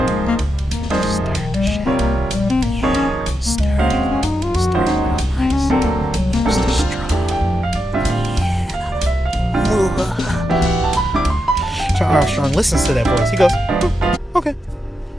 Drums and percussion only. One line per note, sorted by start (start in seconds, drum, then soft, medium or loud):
0.07 ride medium
0.39 ride medium
0.58 ride soft
0.71 hi-hat pedal medium
0.71 ride medium
0.82 snare soft
0.90 snare soft
0.90 ride soft
1.03 ride medium
1.35 hi-hat pedal medium
1.35 ride medium
1.54 ride soft
1.67 ride medium
1.99 ride medium
2.31 hi-hat pedal medium
2.31 ride medium
2.50 ride soft
2.62 ride medium
2.94 ride medium
3.26 hi-hat pedal medium
3.26 ride medium
3.58 ride medium
3.90 ride medium
4.23 hi-hat pedal medium
4.23 ride medium
4.42 ride soft
4.54 ride medium
4.86 snare soft
4.86 ride medium
5.06 kick medium
5.18 hi-hat pedal medium
5.18 ride medium
5.50 ride medium
5.70 kick medium
5.82 ride medium
6.14 hi-hat pedal medium
6.14 ride medium
6.33 snare soft
6.33 ride medium
6.57 snare medium
6.67 snare medium
6.78 kick medium
6.78 crash medium
7.09 hi-hat pedal medium
7.09 ride medium
7.28 ride medium
7.73 ride medium
8.05 hi-hat pedal medium
8.05 ride medium
8.25 ride soft
8.37 ride medium
8.69 ride medium
9.01 hi-hat pedal medium
9.01 ride medium
9.33 ride medium
9.65 ride medium
9.97 snare medium
10.18 snare medium
10.29 hi-hat pedal medium
10.29 mid tom medium
10.51 mid tom medium
10.62 kick medium
10.62 snare soft
10.62 crash medium
10.81 kick medium
10.93 hi-hat pedal medium
10.93 ride medium
11.13 kick soft
11.25 ride medium
11.57 ride medium
11.89 ride medium
12.21 hi-hat pedal medium
12.21 ride medium
12.32 snare soft
12.43 snare soft
12.53 ride medium
12.73 kick medium
12.85 hi-hat pedal medium
12.85 ride medium
13.05 kick medium
13.05 ride soft
13.17 ride medium
13.37 ride soft
13.49 ride medium
13.81 ride medium
14.13 snare medium
14.13 hi-hat pedal medium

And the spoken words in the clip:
"Stir the shit. Yeah, stir it. Stir it real nice. Use the straw. Yeah." John Armstrong listens to that voice. He goes, hmm, "Okay."